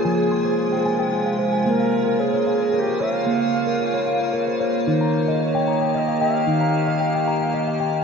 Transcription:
Already playing: F4 C#5
0.04 C3 F3 G#3 F4 G#4 G#5
0.31 C6
0.45 C5
0.72 C5 G5
0.85 G#5
0.99 G5
1.12 F4
1.26 F5
1.39 C5
1.53 G#5
1.65 C#3 A#3 F4 C5
1.69 A#4
1.80 F5
2.06 A#4
2.19 G#4 C#5
2.33 C#5
2.47 F5
2.60 C#5
2.73 G#4 A#4
2.78 G4
2.88 C5
3.00 C#5 E5
3.12 F5
3.26 A#3
3.40 F5
3.67 A#4
3.80 C#5
3.94 C#5
4.07 F5
4.33 A#4
4.47 C5
4.60 C#5
4.87 D#3 D#4 G4 C#5
4.92 C5
5.01 A#5
5.28 D#5
5.42 C#5
5.55 G5
5.68 A#5
5.81 G5
5.95 D#5 F5
6.08 F5
6.21 F5 G5
6.47 D#3 D#4
6.61 A#5
6.87 D#5
7.01 G5
7.15 G5
7.28 A#5
7.41 G5
7.54 D#5
7.67 F5
7.80 G5

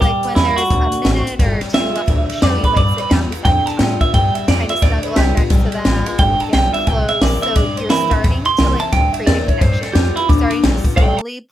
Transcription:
0.01 G2 G3 G4, kick, closed hi-hat
0.23 muted upright bass stroke, closed hi-hat
0.35 E2 G3 B3 E4 F4, snare, closed hi-hat
0.56 F#4, closed hi-hat
0.70 D2 D3, kick, closed hi-hat
0.92 muted upright bass stroke, closed hi-hat
1.04 A1 D3 A3 C4 F#4, snare, closed hi-hat
1.26 C4 F#4, closed hi-hat
1.39 G1 G3, kick, snare, ride
1.61 muted upright bass stroke, snare, ride
1.73 B1 G3 B3 F4 E5, snare, ride
1.94 B3 F4, muted upright bass stroke, ride
2.07 D2 D3, kick, ride
2.30 ride
2.42 F2 G3 B3 F4 D5, snare, ride
2.63 B3 F4 B4, kick, ride
2.76 G2 G3 D5, kick, ride
2.98 B4, muted upright bass stroke, ride
3.10 E2 G3 B3 F4, snare, ride
3.32 B3 F4, muted upright bass stroke, ride
3.45 F2 D3 G5, kick, snare, ride
3.66 A5, muted upright bass stroke, ride
3.78 A2 G3 B3 F4 G5, snare, ride
4.01 B3 F4 E5, muted upright bass stroke, kick, ride
4.14 G2 G3 G5, kick, ride
4.34 E5, muted upright bass stroke, ride
4.48 F2 G3 B3 F4 D5, snare, ride
4.68 B3 F4 E5, muted upright bass stroke, ride
4.82 D2 D3 D5, kick, snare, ride
5.03 B4, ride
5.16 C2 G3 B3 F4 G4, snare, ride
5.37 B3 F4, muted upright bass stroke, kick, ride
5.50 B1 G3, kick, snare, ride
5.72 ride
5.84 A1 G3 B3 F4, snare, ride
6.06 B3 F4, ride
6.19 G1 D3 G5, kick, ride
6.40 A5, muted upright bass stroke, ride
6.53 B1 G3 B3 F4 G5, snare, ride
6.74 E5, ride
6.87 C2 C3 G5, kick, ride
7.08 E5, ride
7.21 A#1 E3 A#3 C4 E4 D5, snare, ride
7.42 C4 E4 E5, ride
7.56 C2 G2 D5, kick, snare, ride
7.77 C5, muted upright bass stroke, ride
7.89 D2 E3 A#3 C4 E4, snare, ride
8.11 C4 E4, kick, ride
8.24 E2 C3, kick, snare, ride
8.45 C6, muted upright bass stroke, ride
8.58 C2 E3 A#3 C4 E4, snare, ride
8.80 C4 E4 A5, ride
8.93 D2 G2 G5, kick, snare, ride
9.13 E5, muted upright bass stroke, ride
9.27 E2 E3 A#3 C4 E4 D5, snare, ride
9.47 C4 E4 C#5, kick, ride
9.61 G2 G3 C5, kick, snare, ride
9.81 A4, snare, ride
9.93 F2 G3 B3 F4 G4, snare, ride
10.16 B3 E4 F4, muted upright bass stroke, ride
10.29 D2 D3 D4, kick, ride
10.50 D4, ride
10.63 A#1 G3 B3 F4, snare, ride
10.84 B3 F4, muted upright bass stroke, kick, ride
10.96 B1 G3 D5 G5, kick, snare, ride
11.17 F5 A5, muted upright bass stroke, ride

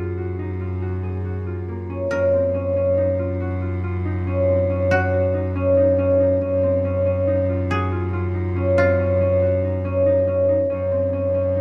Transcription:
Already playing: F#2 A#3 C#4 D#4 F4 G#4
0.17 F#4
0.39 D#4
0.60 F4
0.82 F#4
1.03 G#4
1.25 F#4
1.46 F4
1.68 A#3
1.90 C#4
2.11 F#2 C#4 A#4
2.33 C4
2.54 C#4
2.76 C#4
2.97 D#4
3.19 F4
3.40 F#4
3.62 F4
3.84 F4
4.05 D#4
4.27 C#4
4.48 C4
4.70 C#4
4.91 C#4 F#4
5.13 F#4
5.34 D#4
5.55 C#4
5.77 D#4
5.98 C#4
6.20 D#4
6.41 F#2 C#4
6.63 C4
6.84 C#4
7.06 C#4
7.27 D#4
7.49 F4
7.70 F#4 G#4
7.92 F4
8.13 F4
8.34 D#4
8.56 C#4
8.78 C4 F4
8.99 C#4
9.21 C#4
9.42 F#4
9.63 D#4
9.85 C#4
10.06 D#4
10.27 C#4
10.49 D#4
10.70 F#2 C#4
10.91 C4
11.13 C#4
11.34 C#4
11.56 D#4

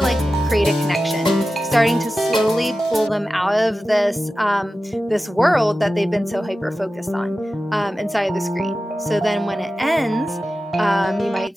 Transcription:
Already playing: D2
0.03 C4 A#5, cross-stick, open hi-hat, cabasa
0.07 cross-stick
0.11 cross-stick
0.15 cross-stick
0.19 D3, cabasa
0.34 A#5, open hi-hat
0.50 E3, cabasa
0.65 D3 D5, open hi-hat, cabasa
0.81 cabasa
0.94 E3 E5, open hi-hat, claves
1.10 open hi-hat, cabasa
1.25 G3 D5, cross-stick, open hi-hat, cabasa
1.41 C4, cabasa
1.46 cabasa
1.51 cabasa
1.56 A#5, cabasa, claves
1.62 cabasa
1.67 cabasa
1.72 D3, open hi-hat, cabasa
1.87 E3 A#5, open hi-hat, cabasa
2.03 cabasa
2.17 G4 E5, open hi-hat
2.26 open hi-hat
2.33 cross-stick, open hi-hat, cabasa, claves
2.47 E3 C6, open hi-hat, cabasa
2.63 G3, cabasa
2.79 E5, open hi-hat
2.85 open hi-hat
2.89 open hi-hat
2.94 D4, open hi-hat, cabasa
3.00 open hi-hat
3.05 open hi-hat
3.09 D#3, crash
3.40 F3
3.70 G3
3.85 A#3
4.01 claves
4.16 D#3
4.32 F3
4.62 G3, claves
4.93 A#3
5.08 D#3
5.39 F3
5.54 D#3
5.85 F3, claves
6.16 G3
6.31 A#3
6.46 claves
6.61 D#3
6.77 F3
7.07 G3
7.22 claves
7.38 A#3
7.53 D#3
7.84 F3
7.99 D#3 D#5
8.29 F3 A#5
8.59 G3 A#5
8.75 A#3
8.91 D#5, claves
9.06 D#3
9.21 F3 F5
9.51 G3 D#5, claves
9.82 A#3 A#5
9.97 D#3
10.12 A#5
10.28 F3
10.43 D#3 D#5
10.73 F3 F5, claves
11.04 G3 D#5
11.20 A#3
11.34 A#5, claves

